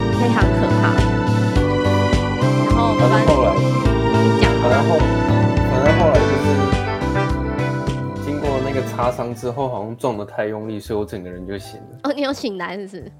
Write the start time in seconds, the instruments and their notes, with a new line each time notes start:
Already playing: fingered electric bass A1, tonewheel organ C#3 G3 A#3 G4, tine electric piano G3 A#3 C#4 E4 A4, string section A#4 A#5
0.12 fingered electric bass A2, open hi-hat
0.41 fingered electric bass A1, tonewheel organ C3 F#3 E4 B4, tine electric piano F#3 C4 D4 E4 B4, string section A4 A5, kick, closed hi-hat
0.69 fingered electric bass A2, tine electric piano F#3 C4 D4 E4 B4, open hi-hat
0.98 fingered electric bass A1, kick, snare, closed hi-hat
1.27 fingered electric bass A2, open hi-hat
1.55 fingered electric bass G1, tonewheel organ D3 G3 D4 F#4, tine electric piano G3 B3 D4 F#4 B4, string section B4 B5, kick, closed hi-hat
1.84 fingered electric bass G2, tine electric piano G3 B3 D4 F#4 D5, open hi-hat
2.13 fingered electric bass G1, kick, snare, closed hi-hat
2.41 fingered electric bass C3, tine electric piano G3 C4 D4 E4 C5, tonewheel organ C4 E4, string section C5 C6, open hi-hat
2.70 fingered electric bass G1, kick, closed hi-hat
2.98 fingered electric bass C3, tine electric piano G3 C4 D4 E4 C5, open hi-hat
3.27 fingered electric bass C2, kick, snare, closed hi-hat
3.56 fingered electric bass C3, open hi-hat
3.84 fingered electric bass A1, tonewheel organ A#2 C#3 A3 G4, tine electric piano A3 C#4 E4 G4 A#4, string section A#4 A#5, kick, closed hi-hat
4.13 fingered electric bass A2, tine electric piano A3 C#4 E4 G4 A#4, open hi-hat
4.43 fingered electric bass A1, horn section G3 A#3 E4 A#4, kick, snare, closed hi-hat
4.71 fingered electric bass A2, horn section G3 A#3 E4 A#4, open hi-hat
4.99 fingered electric bass A1, tonewheel organ C3 F#3 E4 B4, tine electric piano F#3 C4 D4 E4 B4, string section A4 A5, kick, high tom
5.29 fingered electric bass A2, tine electric piano E3 C4 D4 E4 D5, mid tom
5.35 tine electric piano F#3
5.43 mid tom
5.57 fingered electric bass A1, kick, mid tom
5.86 fingered electric bass A2, horn section F#3 B3 E4 B4, floor tom
6.00 floor tom
6.14 fingered electric bass G1, tonewheel organ D3 G3 G4 B4, tine electric piano G3 B3 D4 G4 B4, horn section A3 A4, kick, crash
6.42 fingered electric bass G2, string section A4 A5, open hi-hat
6.57 horn section G3 G4, string section G4 G5
6.72 fingered electric bass G1, horn section B3 B4, kick, snare, closed hi-hat
6.87 horn section A3 A4
7.00 fingered electric bass C2, tine electric piano G3 C4 D4 E4 B4, tonewheel organ C4 E4, open hi-hat
7.15 fingered electric bass C3, horn section G3 G4
7.29 fingered electric bass C2, kick, closed hi-hat
7.44 horn section A3 A4
7.58 fingered electric bass C3, tine electric piano G3 C4 D4 E4 B4, horn section B3 B4, open hi-hat
7.87 fingered electric bass C3, kick, snare, closed hi-hat
8.16 fingered electric bass G1, open hi-hat
8.44 fingered electric bass A1, tonewheel organ C#3 A#3 G4 A4, tine electric piano G3 A#3 C#4 E4 A4, string section E4 E5, kick, closed hi-hat
8.73 fingered electric bass A2, open hi-hat
9.01 fingered electric bass A1, string section F4 F5, kick, snare, closed hi-hat
9.15 string section G4 G5
9.30 fingered electric bass A2, string section F#4 F#5, open hi-hat
9.45 fingered electric bass A2
9.60 fingered electric bass A1, tonewheel organ C3 F#3 E4 B4, tine electric piano F#3 C4 D4 E4 B4, kick, snare
9.75 snare
9.88 fingered electric bass A2, tine electric piano E3 C4 D4 E4 B4, high tom
9.95 tine electric piano F#3
10.03 high tom
10.17 fingered electric bass A2, kick, mid tom
10.32 mid tom
10.46 fingered electric bass G1, floor tom
10.61 floor tom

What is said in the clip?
非常可怕。然后反正后来，嗯，你讲好。反正后，反正后来就是。经过那个擦伤之后，好像撞得太用力，所以我整个人就醒了。哦，你有醒来是不是？